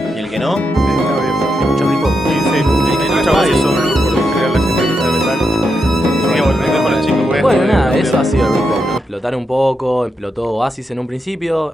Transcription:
Already playing: E3 G#3 C#4 E4 E5
0.35 E3 G#3 C#4 E4
0.55 E3 G#3 C#4 E4
0.74 C#2 C4 C6, davul low
0.88 davul high
0.97 E3 G#3 C#4 E4 C#6, davul high
1.09 davul high
1.15 C4 C6, davul high
1.19 G#1
1.39 E3 G#3 C#4 E4, davul high
1.59 C#2 C#4 C#6, davul high, davul low
1.74 davul high
1.84 E3 G#3 C#4 E4
1.95 davul high
2.03 G#1 D#4 D#6, davul low
2.15 davul high
2.25 E3 G#3 C#4 E4, davul high
2.43 E3 G#3 C#4 E4, davul high
2.56 davul high
2.64 C#2 E4 E6, davul low
2.78 davul high
2.89 E3 G#3 C#4 E4, davul high
3.00 davul high
3.08 G#1 D#4 D#6, davul high
3.31 E3 G#3 C#4 E4 F#4 F#6, davul high
3.50 C#2 E4 E6, davul high, davul low
3.65 davul high
3.71 E3 G#3 C#4 E4 F#4
3.76 F#6, davul high
3.86 davul high
3.92 G#1 E4, davul low
3.96 E6
4.07 davul high
4.14 E3 G#3 C#4 E4 C#6, davul high
4.33 E3 G#3 C#4 E4, davul high
4.46 davul high
4.54 A1 E4 E6, davul low
4.62 E4 E6
4.66 E4, davul high
4.75 E3 A3 C#4 E4 F#4, davul high
4.79 F#6
4.88 davul high
4.97 E2 E4 E6, davul high
5.18 E3 A3 C#4 E4 D#6, davul high
5.23 D#4
5.40 A1 E4 E6, davul high, davul low
5.52 davul high
5.57 E4 E6
5.63 E3 A3 C#4 D#4 E4 D#6, davul high
5.73 davul high
5.82 E2 E4 E6, davul low
5.94 davul high
6.02 E3 A3 C#4 E4 E6, davul high
6.23 E3 A3 C#4 E4, davul high
6.34 davul high
6.42 G#1 D#4 D#6, davul low
6.57 davul high
6.66 D#3 G#3 C4 D#4, davul high
6.77 davul high
6.86 D#2, davul high
7.00 davul high
7.07 D#3 G#3 C4 D#4, davul high
7.22 davul high
7.30 G#1, davul high
7.43 davul high
7.49 D#3 G#3 C4 D#4
7.53 davul high
7.64 davul high
7.72 D#2, davul low
7.91 D#3 G#3 C4 D#4, davul high
8.03 davul high
8.11 D#3 G#3 C4 D#4, davul high
8.24 davul high
8.32 C#2 C4, davul low
8.37 C6
8.44 davul high
8.53 E3 G#3 C#4 E4, davul high
8.57 C#4 C#6
8.65 davul high
8.75 G#1 C4, davul high
8.80 C6

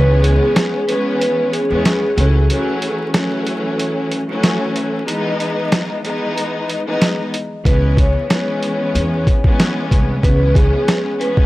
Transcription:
Already playing: C#2 E3 G#3 B3 C#4 B4
0.22 G#4, closed hi-hat
0.56 snare, closed hi-hat
0.87 E3 G#3 B3 C#4 B4, closed hi-hat
1.20 B4, closed hi-hat
1.52 G#4, closed hi-hat
1.69 E2 E3 G#3 B3 C#4
1.85 snare, closed hi-hat
2.15 C#2 E3 F#3 A3 C#4, closed hi-hat
2.49 E3 F#3 A3 C#4, closed hi-hat
2.82 closed hi-hat
3.13 E3 F#3 A3 C#4, snare, closed hi-hat
3.47 closed hi-hat
3.79 closed hi-hat
4.11 closed hi-hat
4.29 E3 F#3 A3 C#4
4.43 snare, closed hi-hat
4.76 closed hi-hat
5.05 E3 G#3 B3 D#4, closed hi-hat
5.40 closed hi-hat
5.72 snare, closed hi-hat
6.03 E3 G#3 B3 D#4, closed hi-hat
6.37 closed hi-hat
6.70 closed hi-hat
6.86 E3 G#3 B3 D#4
7.02 snare, closed hi-hat
7.34 closed hi-hat
7.65 C#2 E3 G#3 B3 C#4 B4, kick, closed hi-hat
7.97 C#5, kick, closed hi-hat
8.28 E3 G#3 B3 C#4, snare, closed hi-hat
8.63 closed hi-hat
8.95 E2, closed hi-hat
9.27 kick, closed hi-hat
9.43 E3 G#3 B3 C#4, kick
9.60 snare, closed hi-hat
9.91 C2, kick, closed hi-hat
10.22 C#2 E3 G#3 B3 C#4 B4, kick, closed hi-hat
10.55 G#4, kick, closed hi-hat
10.88 snare, closed hi-hat
11.19 E3 G#3 B3 C#4 B4, closed hi-hat
11.37 kick

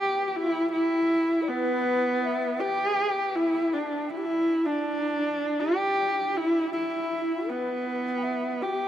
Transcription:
Already playing: G4
0.28 G4
0.36 E4
0.72 E4
1.42 D5
1.48 B3 B4
2.24 E5
2.60 G4
3.35 E4
3.74 D4 E4
3.78 D4
4.10 E4
4.17 G4
4.26 E4
4.66 D4
5.60 G4
6.36 E4
6.73 E4
7.48 B3 B4
8.17 G5
8.24 E5
8.62 F#4 G4
8.75 G4

